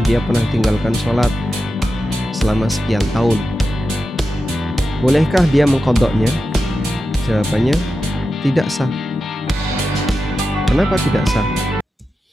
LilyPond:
<<
  \new Staff \with { instrumentName = "Tonewheel organ" } { \time 4/4 \key g \major \tempo 4 = 102 r1 | r1 | r1 | r1 |
<b' fis'' g'' d'''>1 | }
  \new Staff \with { instrumentName = "Clean electric guitar" } { \time 4/4 \key g \major r1 | r1 | r1 | r1 |
r4. g'16 fis'16 g'16 a'8. b'8. a'16 | }
  \new Staff \with { instrumentName = "Clean electric guitar" } { \clef bass \time 4/4 \key g \major <g, d fis b d'>8 <g, d fis b d'>8 <g, d fis b d'>8 <g, d fis b d'>8 <g, d fis b d'>8 <g, d fis b d'>8 <g, d fis b d'>8 <g, d fis b d'>8 | <g, d fis b d'>8 <g, d fis b d'>8 <g, d fis b d'>8 <g, d fis b d'>8 <g, d fis b d'>8 <g, d fis b d'>8 <g, d fis b d'>8 <g, d fis b d'>8 | <g, ees g bes d'>8 <g, ees g bes d'>8 <ees g bes d'>8 <g, ees g bes d'>8 <g, ees g bes d'>8 <g, ees g bes d'>8 <g, ees g bes d'>8 <g, ees g bes d'>8 | <g, ees g bes d'>8 <g, ees g bes d'>8 <g, ees g bes d'>8 <g, ees g bes d'>8 <g, ees g bes d'>8 <g, ees g bes d'>8 <g, ees g bes d'>8 <g, ees g bes d'>8 |
<g, d fis b d'>8 <g, d fis b d'>8 <g, d fis b d'>8 <g, d fis b d'>8 <g, d fis b d'>8 <g, d fis b d'>8 <g, d fis b d'>8 <g, d fis b d'>8 | }
  \new Staff \with { instrumentName = "Clean electric guitar" } { \clef bass \time 4/4 \key g \major r1 | r1 | r1 | r1 |
<g, d fis b d'>8 <g, d fis b d'>8 <g, d fis b d'>8 <g, d fis b d'>8 <g, d fis b d'>8 <g, d fis b d'>8 <g, d fis b d'>8 <g, d fis b d'>8 | }
  \new Staff \with { instrumentName = "Fingered electric bass" } { \clef bass \time 4/4 \key g \major g,,8 g,,8 g,,8 g,,8 g,,4 b,,4 | g,,8 g,,8 e,8 g,,8 g,,4 g,,8 e,8 | g,,8 g,,8 g,,8 g,,8 g,,4 bes,,4 | g,,8 g,,8 f,8 g,,8 r2 |
g,,8 g,,8 g,,8 g,,8 g,,8 g,,8 g,,8 g,,8 | }
  \new DrumStaff \with { instrumentName = "Drums" } \drummode { \time 4/4 <hh bd>8 hh8 <hh bd ss>8 hh8 <hh bd>8 hh8 <hh bd ss>8 hh8 | <hh bd>8 hh8 <hh bd sn>8 hh8 <hh bd>8 hh8 <hh bd sn>8 hh8 | <hh bd>8 hh8 <hh bd sn>8 hh8 <hh bd>8 hh8 <hh bd sn>8 hh8 | <hh bd>8 hh8 <hh bd sn>8 hh8 r4 r4 |
<cymc bd>8 hh16 sn16 <bd sn>8 hh8 bd8 hh8 <bd sn>8 hh8 | }
>>